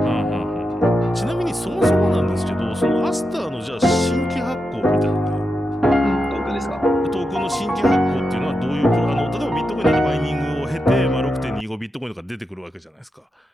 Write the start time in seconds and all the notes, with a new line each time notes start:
Already playing: G#1 G#2 C4 D#4 G#4 D#5
0.81 A#1 A#2 A#3 F4 G#4 D5
1.81 F#1 F#2 A#3 D#4 F#4 D#5
2.82 A#3 D#4 F#4 D#5
3.82 F1 F2 C4 F4 F#4 F5
3.90 A4
4.83 G#1 G#2 C4 F#4 G#4 D#5
5.83 C#2 C#3 C#4 F4 G#4 D#5
5.91 F5
6.83 C#4 F4 G#4 A#4
7.35 F5 A#5
7.52 F5 C6
7.69 G#5 C#6
7.83 F#1 F#2 C#4 F#4 A#4 F5
7.91 F#5
8.83 A#1 A#2 D4 G#4 A#4 E5
8.92 F5
9.18 F5
9.52 A#5
9.84 D#2 D#3 D#4 F#4 A#4 F5
9.93 F#5
10.86 C2 C3 C4 E4 A#4 D5